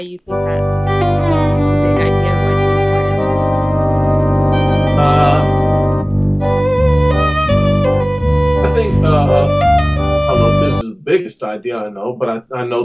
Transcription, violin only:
0.87 1.03 G4 medium
1.01 1.20 F4 medium
1.20 1.54 D#4 medium
1.58 1.98 D4 medium
1.96 3.62 G4 medium
4.53 4.69 G5 medium
4.70 4.89 G5 medium
4.87 5.80 G4 medium
6.42 7.12 B4 medium
7.11 7.50 D#5 loud
7.49 7.85 D5 medium
7.84 8.02 C5 medium
8.00 8.19 B4 medium
8.19 8.87 B4 medium
9.26 9.43 C5 medium
9.45 9.63 D5 medium
9.61 9.80 F5 loud
9.78 9.97 D#5 medium
9.98 10.81 D5 loud

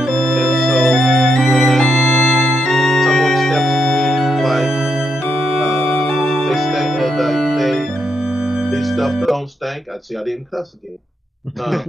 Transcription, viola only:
0.10 0.92 E4 medium
0.96 1.39 C4 medium
1.38 1.81 D4 medium
1.80 2.67 E4 medium
2.66 3.54 F#4 medium
3.53 5.23 E4 medium
5.21 6.06 F#4 medium
6.07 6.53 F#4 medium
6.51 7.00 E4 medium
6.99 7.94 D4 medium
7.95 9.25 B3 medium

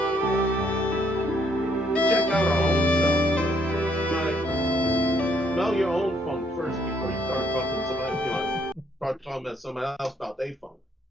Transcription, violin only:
0.00 0.20 B4 loud
0.21 1.59 A4 loud
1.95 2.28 E5 loud
2.31 3.38 D5 loud
3.37 3.74 C5 medium
3.72 4.47 B4 loud
4.47 5.21 E5 loud
5.20 5.93 D5 medium
6.66 8.09 E5 medium
8.08 8.72 G5 medium

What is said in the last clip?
uh, check out our own selves first, like smell your own funk first before you start talking to somebody, you know, start talking about somebody else about their funk.